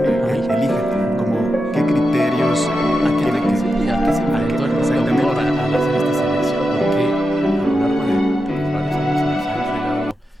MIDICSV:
0, 0, Header, 1, 4, 480
1, 0, Start_track
1, 0, Key_signature, 2, "major"
1, 0, Tempo, 421053
1, 64, Time_signature, 4, 2, 24, 8
1, 11524, End_track
2, 0, Start_track
2, 0, Title_t, "String section"
2, 0, Program_c, 0, 48
2, 1979, Note_on_c, 0, 62, 76
2, 1980, Note_on_c, 0, 85, 72
2, 1982, Note_on_c, 0, 71, 68
2, 1983, Note_on_c, 0, 69, 69
2, 1984, Note_on_c, 0, 76, 87
2, 3884, Note_off_c, 0, 85, 0
2, 3885, Note_off_c, 0, 69, 0
2, 3885, Note_off_c, 0, 71, 0
2, 3886, Note_off_c, 0, 76, 0
2, 3899, Note_on_c, 0, 77, 79
2, 3900, Note_on_c, 0, 70, 67
2, 3901, Note_on_c, 0, 67, 64
2, 4852, Note_off_c, 0, 77, 0
2, 4853, Note_off_c, 0, 67, 0
2, 4856, Note_on_c, 0, 72, 67
2, 4859, Note_on_c, 0, 76, 90
2, 5803, Note_off_c, 0, 70, 0
2, 5808, Note_on_c, 0, 71, 72
2, 5810, Note_on_c, 0, 66, 70
2, 5811, Note_off_c, 0, 72, 0
2, 7717, Note_off_c, 0, 66, 0
2, 7735, Note_on_c, 0, 67, 65
2, 8655, Note_off_c, 0, 62, 0
2, 8662, Note_off_c, 0, 76, 0
2, 8690, Note_off_c, 0, 67, 0
2, 8691, Note_on_c, 0, 69, 68
2, 8696, Note_on_c, 0, 61, 77
2, 8696, Note_on_c, 0, 78, 83
2, 9617, Note_off_c, 0, 71, 0
2, 9648, Note_off_c, 0, 69, 0
2, 9650, Note_off_c, 0, 61, 0
2, 9650, Note_off_c, 0, 78, 0
2, 9663, Note_on_c, 0, 78, 80
2, 9667, Note_on_c, 0, 71, 63
2, 9667, Note_on_c, 0, 76, 62
2, 9674, Note_on_c, 0, 62, 70
2, 11524, Note_off_c, 0, 62, 0
2, 11524, Note_off_c, 0, 71, 0
2, 11524, Note_off_c, 0, 76, 0
2, 11524, Note_off_c, 0, 78, 0
2, 11524, End_track
3, 0, Start_track
3, 0, Title_t, "Grand piano"
3, 0, Program_c, 1, 0
3, 0, Control_c, 1, 64, 127
3, 0, Note_on_c, 1, 72, 62
3, 56, Note_on_c, 1, 48, 41
3, 67, Note_on_c, 1, 52, 36
3, 71, Note_on_c, 1, 58, 46
3, 81, Control_c, 1, 64, 0
3, 274, Control_c, 1, 64, 127
3, 502, Note_off_c, 1, 72, 0
3, 565, Note_on_c, 1, 76, 69
3, 785, Note_on_c, 1, 74, 61
3, 788, Note_off_c, 1, 76, 0
3, 1459, Note_off_c, 1, 74, 0
3, 1750, Note_on_c, 1, 73, 61
3, 1936, Note_off_c, 1, 48, 0
3, 1941, Note_off_c, 1, 52, 0
3, 1943, Note_off_c, 1, 58, 0
3, 1984, Note_on_c, 1, 47, 40
3, 1992, Note_on_c, 1, 57, 37
3, 2000, Note_on_c, 1, 62, 46
3, 2001, Control_c, 1, 64, 0
3, 2200, Control_c, 1, 64, 127
3, 2303, Note_off_c, 1, 47, 0
3, 2308, Note_off_c, 1, 57, 0
3, 2312, Note_off_c, 1, 62, 0
3, 2422, Note_off_c, 1, 73, 0
3, 2499, Note_on_c, 1, 76, 64
3, 2715, Note_off_c, 1, 76, 0
3, 2730, Note_on_c, 1, 74, 67
3, 3197, Note_on_c, 1, 47, 37
3, 3203, Note_on_c, 1, 57, 34
3, 3207, Note_on_c, 1, 62, 41
3, 3392, Note_off_c, 1, 74, 0
3, 3408, Note_off_c, 1, 47, 0
3, 3411, Note_off_c, 1, 57, 0
3, 3413, Note_off_c, 1, 62, 0
3, 3690, Note_on_c, 1, 77, 64
3, 3911, Note_on_c, 1, 43, 43
3, 3920, Control_c, 1, 64, 0
3, 3920, Note_on_c, 1, 53, 37
3, 3924, Note_on_c, 1, 58, 45
3, 4086, Control_c, 1, 64, 127
3, 4352, Note_off_c, 1, 77, 0
3, 4417, Note_on_c, 1, 79, 65
3, 4592, Note_off_c, 1, 43, 0
3, 4597, Note_off_c, 1, 53, 0
3, 4599, Note_off_c, 1, 58, 0
3, 4635, Note_off_c, 1, 79, 0
3, 4646, Note_on_c, 1, 76, 76
3, 4863, Note_on_c, 1, 48, 43
3, 4871, Note_on_c, 1, 52, 42
3, 4877, Note_on_c, 1, 58, 50
3, 4881, Control_c, 1, 64, 0
3, 5095, Control_c, 1, 64, 127
3, 5310, Note_off_c, 1, 76, 0
3, 5548, Note_off_c, 1, 48, 0
3, 5552, Note_off_c, 1, 52, 0
3, 5555, Note_off_c, 1, 58, 0
3, 5820, Note_on_c, 1, 50, 41
3, 5831, Note_on_c, 1, 54, 38
3, 5835, Note_on_c, 1, 59, 45
3, 5837, Control_c, 1, 64, 0
3, 6035, Control_c, 1, 64, 127
3, 6141, Note_off_c, 1, 50, 0
3, 6147, Note_off_c, 1, 54, 0
3, 6149, Note_off_c, 1, 59, 0
3, 6546, Note_on_c, 1, 71, 69
3, 6776, Note_on_c, 1, 50, 38
3, 6777, Note_on_c, 1, 54, 35
3, 6778, Note_off_c, 1, 71, 0
3, 6786, Note_on_c, 1, 59, 41
3, 6805, Note_on_c, 1, 74, 62
3, 6996, Note_off_c, 1, 50, 0
3, 6996, Note_off_c, 1, 54, 0
3, 7001, Note_off_c, 1, 59, 0
3, 7013, Note_off_c, 1, 74, 0
3, 7030, Note_on_c, 1, 74, 62
3, 7474, Note_off_c, 1, 74, 0
3, 7519, Note_on_c, 1, 71, 54
3, 7744, Note_off_c, 1, 71, 0
3, 7745, Note_on_c, 1, 52, 43
3, 7749, Note_on_c, 1, 55, 38
3, 7753, Note_on_c, 1, 62, 47
3, 7758, Control_c, 1, 64, 0
3, 7774, Note_on_c, 1, 74, 57
3, 7982, Control_c, 1, 64, 127
3, 8063, Note_off_c, 1, 52, 0
3, 8065, Note_off_c, 1, 55, 0
3, 8068, Note_off_c, 1, 62, 0
3, 8206, Note_off_c, 1, 74, 0
3, 8707, Note_on_c, 1, 45, 45
3, 8715, Note_on_c, 1, 55, 41
3, 8716, Control_c, 1, 64, 0
3, 8726, Note_on_c, 1, 61, 49
3, 8889, Control_c, 1, 64, 127
3, 9389, Note_off_c, 1, 45, 0
3, 9394, Note_off_c, 1, 55, 0
3, 9399, Note_off_c, 1, 61, 0
3, 9677, Control_c, 1, 64, 0
3, 11524, End_track
4, 0, Start_track
4, 0, Title_t, "Nylon-string guitar"
4, 0, Program_c, 2, 24
4, 66, Note_on_c, 2, 48, 68
4, 73, Note_on_c, 2, 54, 56
4, 76, Note_on_c, 2, 58, 54
4, 79, Note_on_c, 2, 64, 68
4, 546, Note_off_c, 2, 54, 0
4, 547, Note_off_c, 2, 58, 0
4, 549, Note_off_c, 2, 64, 0
4, 789, Note_on_c, 2, 54, 60
4, 796, Note_on_c, 2, 58, 60
4, 797, Note_on_c, 2, 64, 62
4, 1001, Note_off_c, 2, 48, 0
4, 1033, Note_on_c, 2, 43, 61
4, 1469, Note_off_c, 2, 54, 0
4, 1470, Note_off_c, 2, 58, 0
4, 1473, Note_off_c, 2, 64, 0
4, 1509, Note_on_c, 2, 54, 54
4, 1518, Note_on_c, 2, 58, 53
4, 1526, Note_on_c, 2, 64, 57
4, 1949, Note_off_c, 2, 54, 0
4, 1954, Note_off_c, 2, 58, 0
4, 1955, Note_off_c, 2, 64, 0
4, 1965, Note_off_c, 2, 43, 0
4, 1995, Note_on_c, 2, 47, 67
4, 2000, Note_on_c, 2, 52, 60
4, 2002, Note_on_c, 2, 57, 56
4, 2008, Note_on_c, 2, 62, 59
4, 2468, Note_off_c, 2, 52, 0
4, 2471, Note_off_c, 2, 57, 0
4, 2473, Note_off_c, 2, 62, 0
4, 2705, Note_on_c, 2, 52, 58
4, 2712, Note_on_c, 2, 57, 60
4, 2715, Note_on_c, 2, 62, 68
4, 2928, Note_off_c, 2, 47, 0
4, 2946, Note_on_c, 2, 42, 62
4, 3387, Note_off_c, 2, 52, 0
4, 3388, Note_off_c, 2, 57, 0
4, 3392, Note_off_c, 2, 62, 0
4, 3424, Note_on_c, 2, 52, 58
4, 3431, Note_on_c, 2, 57, 56
4, 3436, Note_on_c, 2, 62, 62
4, 3734, Note_off_c, 2, 52, 0
4, 3736, Note_off_c, 2, 57, 0
4, 3740, Note_off_c, 2, 62, 0
4, 3882, Note_off_c, 2, 42, 0
4, 3901, Note_on_c, 2, 43, 70
4, 3904, Note_on_c, 2, 53, 52
4, 3911, Note_on_c, 2, 58, 53
4, 3912, Note_on_c, 2, 62, 58
4, 4381, Note_off_c, 2, 53, 0
4, 4382, Note_off_c, 2, 58, 0
4, 4386, Note_off_c, 2, 62, 0
4, 4630, Note_on_c, 2, 52, 59
4, 4637, Note_on_c, 2, 58, 68
4, 4640, Note_on_c, 2, 62, 65
4, 4840, Note_off_c, 2, 43, 0
4, 4869, Note_on_c, 2, 48, 69
4, 5309, Note_off_c, 2, 52, 0
4, 5313, Note_off_c, 2, 58, 0
4, 5314, Note_off_c, 2, 62, 0
4, 5346, Note_on_c, 2, 52, 55
4, 5348, Note_on_c, 2, 58, 54
4, 5357, Note_on_c, 2, 62, 65
4, 5787, Note_off_c, 2, 52, 0
4, 5787, Note_off_c, 2, 58, 0
4, 5792, Note_off_c, 2, 62, 0
4, 5803, Note_off_c, 2, 48, 0
4, 5817, Note_on_c, 2, 50, 68
4, 5827, Note_on_c, 2, 59, 61
4, 5827, Note_on_c, 2, 64, 57
4, 5832, Note_on_c, 2, 66, 63
4, 6505, Note_off_c, 2, 59, 0
4, 6508, Note_off_c, 2, 64, 0
4, 6509, Note_off_c, 2, 66, 0
4, 6546, Note_on_c, 2, 59, 67
4, 6550, Note_on_c, 2, 64, 67
4, 6559, Note_on_c, 2, 66, 63
4, 6758, Note_off_c, 2, 50, 0
4, 6785, Note_on_c, 2, 45, 67
4, 7227, Note_off_c, 2, 59, 0
4, 7229, Note_off_c, 2, 64, 0
4, 7231, Note_off_c, 2, 66, 0
4, 7268, Note_on_c, 2, 59, 56
4, 7276, Note_on_c, 2, 64, 56
4, 7282, Note_on_c, 2, 66, 58
4, 7708, Note_off_c, 2, 59, 0
4, 7712, Note_off_c, 2, 64, 0
4, 7714, Note_off_c, 2, 66, 0
4, 7720, Note_off_c, 2, 45, 0
4, 7746, Note_on_c, 2, 52, 67
4, 7748, Note_on_c, 2, 59, 56
4, 7751, Note_on_c, 2, 62, 55
4, 7759, Note_on_c, 2, 67, 65
4, 8426, Note_off_c, 2, 59, 0
4, 8430, Note_off_c, 2, 62, 0
4, 8431, Note_off_c, 2, 67, 0
4, 8463, Note_off_c, 2, 52, 0
4, 8467, Note_on_c, 2, 55, 59
4, 8476, Note_on_c, 2, 61, 56
4, 8479, Note_on_c, 2, 66, 64
4, 8713, Note_on_c, 2, 45, 66
4, 9148, Note_off_c, 2, 55, 0
4, 9150, Note_off_c, 2, 61, 0
4, 9153, Note_off_c, 2, 66, 0
4, 9196, Note_on_c, 2, 55, 56
4, 9200, Note_on_c, 2, 61, 51
4, 9206, Note_on_c, 2, 66, 56
4, 9499, Note_off_c, 2, 55, 0
4, 9502, Note_off_c, 2, 61, 0
4, 9504, Note_off_c, 2, 66, 0
4, 9644, Note_off_c, 2, 45, 0
4, 9672, Note_on_c, 2, 50, 59
4, 9677, Note_on_c, 2, 54, 51
4, 9682, Note_on_c, 2, 59, 47
4, 9684, Note_on_c, 2, 64, 54
4, 9979, Note_off_c, 2, 54, 0
4, 9980, Note_off_c, 2, 59, 0
4, 9983, Note_off_c, 2, 64, 0
4, 10150, Note_on_c, 2, 54, 54
4, 10155, Note_on_c, 2, 59, 49
4, 10162, Note_on_c, 2, 64, 56
4, 10605, Note_off_c, 2, 50, 0
4, 10625, Note_off_c, 2, 54, 0
4, 10627, Note_off_c, 2, 59, 0
4, 10630, Note_off_c, 2, 64, 0
4, 10631, Note_on_c, 2, 45, 57
4, 10871, Note_on_c, 2, 54, 45
4, 10877, Note_on_c, 2, 59, 51
4, 10885, Note_on_c, 2, 64, 57
4, 11524, Note_off_c, 2, 45, 0
4, 11524, Note_off_c, 2, 54, 0
4, 11524, Note_off_c, 2, 59, 0
4, 11524, Note_off_c, 2, 64, 0
4, 11524, End_track
0, 0, End_of_file